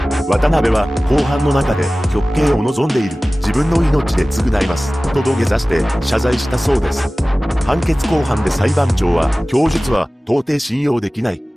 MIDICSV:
0, 0, Header, 1, 5, 480
1, 0, Start_track
1, 0, Key_signature, 3, "minor"
1, 0, Tempo, 428571
1, 364, Time_signature, 4, 2, 24, 8
1, 11155, End_track
2, 0, Start_track
2, 0, Title_t, "Ambient pad"
2, 0, Program_c, 0, 92
2, 0, Note_on_c, 0, 61, 83
2, 0, Note_on_c, 0, 69, 71
2, 0, Note_on_c, 0, 78, 72
2, 4454, Note_on_c, 0, 71, 73
2, 4481, Note_off_c, 0, 78, 0
2, 11155, Note_off_c, 0, 61, 0
2, 11155, Note_off_c, 0, 69, 0
2, 11155, Note_off_c, 0, 71, 0
2, 11155, End_track
3, 0, Start_track
3, 0, Title_t, "Detuned saw bass"
3, 0, Program_c, 1, 39
3, 843, Note_on_c, 1, 37, 96
3, 1785, Note_off_c, 1, 37, 0
3, 1930, Note_on_c, 1, 42, 98
3, 2390, Note_off_c, 1, 42, 0
3, 2410, Note_on_c, 1, 33, 96
3, 2630, Note_off_c, 1, 33, 0
3, 3850, Note_on_c, 1, 30, 100
3, 4185, Note_off_c, 1, 30, 0
3, 4683, Note_on_c, 1, 37, 96
3, 5625, Note_off_c, 1, 37, 0
3, 5770, Note_on_c, 1, 42, 97
3, 6230, Note_off_c, 1, 42, 0
3, 6251, Note_on_c, 1, 33, 95
3, 6470, Note_off_c, 1, 33, 0
3, 6731, Note_on_c, 1, 37, 101
3, 7430, Note_off_c, 1, 37, 0
3, 8524, Note_on_c, 1, 37, 94
3, 9465, Note_off_c, 1, 37, 0
3, 9611, Note_on_c, 1, 42, 99
3, 10070, Note_off_c, 1, 42, 0
3, 10090, Note_on_c, 1, 33, 96
3, 10310, Note_off_c, 1, 33, 0
3, 10810, Note_on_c, 1, 28, 100
3, 11155, Note_off_c, 1, 28, 0
3, 11155, End_track
4, 0, Start_track
4, 0, Title_t, "Wobble bass"
4, 0, Program_c, 2, 39
4, 0, Note_on_c, 2, 37, 97
4, 230, Note_off_c, 2, 37, 0
4, 363, Note_on_c, 2, 30, 99
4, 585, Note_off_c, 2, 30, 0
4, 603, Note_on_c, 2, 33, 99
4, 825, Note_off_c, 2, 33, 0
4, 1803, Note_on_c, 2, 30, 99
4, 1910, Note_off_c, 2, 30, 0
4, 2650, Note_on_c, 2, 33, 96
4, 2870, Note_off_c, 2, 33, 0
4, 4203, Note_on_c, 2, 30, 99
4, 4425, Note_off_c, 2, 30, 0
4, 4443, Note_on_c, 2, 33, 98
4, 4665, Note_off_c, 2, 33, 0
4, 5643, Note_on_c, 2, 30, 100
4, 5750, Note_off_c, 2, 30, 0
4, 6490, Note_on_c, 2, 33, 99
4, 6710, Note_off_c, 2, 33, 0
4, 7450, Note_on_c, 2, 37, 98
4, 7910, Note_off_c, 2, 37, 0
4, 8044, Note_on_c, 2, 30, 98
4, 8265, Note_off_c, 2, 30, 0
4, 8284, Note_on_c, 2, 33, 100
4, 8505, Note_off_c, 2, 33, 0
4, 9483, Note_on_c, 2, 30, 98
4, 9590, Note_off_c, 2, 30, 0
4, 10330, Note_on_c, 2, 33, 97
4, 10550, Note_off_c, 2, 33, 0
4, 11155, End_track
5, 0, Start_track
5, 0, Title_t, "Drums"
5, 123, Note_on_c, 9, 46, 99
5, 235, Note_off_c, 9, 46, 0
5, 363, Note_on_c, 9, 36, 127
5, 363, Note_on_c, 9, 42, 91
5, 475, Note_off_c, 9, 36, 0
5, 475, Note_off_c, 9, 42, 0
5, 730, Note_on_c, 9, 36, 65
5, 730, Note_on_c, 9, 42, 55
5, 842, Note_off_c, 9, 36, 0
5, 842, Note_off_c, 9, 42, 0
5, 843, Note_on_c, 9, 42, 86
5, 955, Note_off_c, 9, 42, 0
5, 1083, Note_on_c, 9, 36, 113
5, 1083, Note_on_c, 9, 42, 56
5, 1195, Note_off_c, 9, 36, 0
5, 1195, Note_off_c, 9, 42, 0
5, 1323, Note_on_c, 9, 38, 127
5, 1323, Note_on_c, 9, 42, 86
5, 1435, Note_off_c, 9, 38, 0
5, 1435, Note_off_c, 9, 42, 0
5, 1563, Note_on_c, 9, 42, 57
5, 1675, Note_off_c, 9, 42, 0
5, 1691, Note_on_c, 9, 42, 57
5, 1803, Note_off_c, 9, 42, 0
5, 1804, Note_on_c, 9, 42, 84
5, 1916, Note_off_c, 9, 42, 0
5, 2044, Note_on_c, 9, 46, 95
5, 2156, Note_off_c, 9, 46, 0
5, 2283, Note_on_c, 9, 36, 127
5, 2283, Note_on_c, 9, 42, 84
5, 2395, Note_off_c, 9, 36, 0
5, 2395, Note_off_c, 9, 42, 0
5, 2650, Note_on_c, 9, 42, 52
5, 2762, Note_off_c, 9, 42, 0
5, 2763, Note_on_c, 9, 42, 83
5, 2875, Note_off_c, 9, 42, 0
5, 3003, Note_on_c, 9, 42, 54
5, 3115, Note_off_c, 9, 42, 0
5, 3243, Note_on_c, 9, 38, 123
5, 3243, Note_on_c, 9, 42, 81
5, 3355, Note_off_c, 9, 38, 0
5, 3355, Note_off_c, 9, 42, 0
5, 3483, Note_on_c, 9, 42, 55
5, 3595, Note_off_c, 9, 42, 0
5, 3610, Note_on_c, 9, 36, 111
5, 3610, Note_on_c, 9, 38, 38
5, 3610, Note_on_c, 9, 42, 53
5, 3722, Note_off_c, 9, 36, 0
5, 3722, Note_off_c, 9, 38, 0
5, 3722, Note_off_c, 9, 42, 0
5, 3723, Note_on_c, 9, 42, 81
5, 3835, Note_off_c, 9, 42, 0
5, 3963, Note_on_c, 9, 46, 90
5, 4075, Note_off_c, 9, 46, 0
5, 4203, Note_on_c, 9, 36, 122
5, 4203, Note_on_c, 9, 42, 83
5, 4315, Note_off_c, 9, 36, 0
5, 4315, Note_off_c, 9, 42, 0
5, 4570, Note_on_c, 9, 36, 60
5, 4570, Note_on_c, 9, 42, 53
5, 4682, Note_off_c, 9, 36, 0
5, 4682, Note_off_c, 9, 42, 0
5, 4683, Note_on_c, 9, 42, 79
5, 4795, Note_off_c, 9, 42, 0
5, 4923, Note_on_c, 9, 36, 109
5, 4924, Note_on_c, 9, 42, 52
5, 5035, Note_off_c, 9, 36, 0
5, 5036, Note_off_c, 9, 42, 0
5, 5163, Note_on_c, 9, 38, 122
5, 5163, Note_on_c, 9, 42, 80
5, 5275, Note_off_c, 9, 38, 0
5, 5275, Note_off_c, 9, 42, 0
5, 5403, Note_on_c, 9, 42, 54
5, 5515, Note_off_c, 9, 42, 0
5, 5530, Note_on_c, 9, 42, 51
5, 5642, Note_off_c, 9, 42, 0
5, 5643, Note_on_c, 9, 42, 80
5, 5755, Note_off_c, 9, 42, 0
5, 5883, Note_on_c, 9, 46, 92
5, 5995, Note_off_c, 9, 46, 0
5, 6123, Note_on_c, 9, 36, 117
5, 6123, Note_on_c, 9, 42, 83
5, 6235, Note_off_c, 9, 36, 0
5, 6235, Note_off_c, 9, 42, 0
5, 6490, Note_on_c, 9, 42, 52
5, 6602, Note_off_c, 9, 42, 0
5, 6603, Note_on_c, 9, 42, 80
5, 6715, Note_off_c, 9, 42, 0
5, 6843, Note_on_c, 9, 42, 53
5, 6955, Note_off_c, 9, 42, 0
5, 7083, Note_on_c, 9, 38, 118
5, 7083, Note_on_c, 9, 42, 78
5, 7195, Note_off_c, 9, 38, 0
5, 7195, Note_off_c, 9, 42, 0
5, 7324, Note_on_c, 9, 42, 53
5, 7436, Note_off_c, 9, 42, 0
5, 7450, Note_on_c, 9, 36, 106
5, 7450, Note_on_c, 9, 42, 53
5, 7562, Note_off_c, 9, 36, 0
5, 7562, Note_off_c, 9, 42, 0
5, 7564, Note_on_c, 9, 42, 81
5, 7676, Note_off_c, 9, 42, 0
5, 7803, Note_on_c, 9, 46, 96
5, 7915, Note_off_c, 9, 46, 0
5, 8044, Note_on_c, 9, 36, 118
5, 8044, Note_on_c, 9, 42, 87
5, 8156, Note_off_c, 9, 36, 0
5, 8156, Note_off_c, 9, 42, 0
5, 8410, Note_on_c, 9, 36, 61
5, 8411, Note_on_c, 9, 42, 54
5, 8522, Note_off_c, 9, 36, 0
5, 8523, Note_off_c, 9, 42, 0
5, 8524, Note_on_c, 9, 42, 80
5, 8636, Note_off_c, 9, 42, 0
5, 8764, Note_on_c, 9, 36, 100
5, 8764, Note_on_c, 9, 42, 55
5, 8876, Note_off_c, 9, 36, 0
5, 8876, Note_off_c, 9, 42, 0
5, 9004, Note_on_c, 9, 38, 119
5, 9004, Note_on_c, 9, 42, 81
5, 9116, Note_off_c, 9, 38, 0
5, 9116, Note_off_c, 9, 42, 0
5, 9244, Note_on_c, 9, 42, 54
5, 9356, Note_off_c, 9, 42, 0
5, 9371, Note_on_c, 9, 42, 52
5, 9483, Note_off_c, 9, 42, 0
5, 9484, Note_on_c, 9, 42, 79
5, 9596, Note_off_c, 9, 42, 0
5, 9724, Note_on_c, 9, 46, 98
5, 9836, Note_off_c, 9, 46, 0
5, 9963, Note_on_c, 9, 36, 120
5, 9964, Note_on_c, 9, 42, 90
5, 10075, Note_off_c, 9, 36, 0
5, 10076, Note_off_c, 9, 42, 0
5, 10330, Note_on_c, 9, 36, 59
5, 10330, Note_on_c, 9, 42, 53
5, 10442, Note_off_c, 9, 36, 0
5, 10442, Note_off_c, 9, 42, 0
5, 10443, Note_on_c, 9, 42, 84
5, 10555, Note_off_c, 9, 42, 0
5, 10684, Note_on_c, 9, 46, 66
5, 10796, Note_off_c, 9, 46, 0
5, 10923, Note_on_c, 9, 38, 118
5, 10923, Note_on_c, 9, 42, 83
5, 11035, Note_off_c, 9, 38, 0
5, 11035, Note_off_c, 9, 42, 0
5, 11155, End_track
0, 0, End_of_file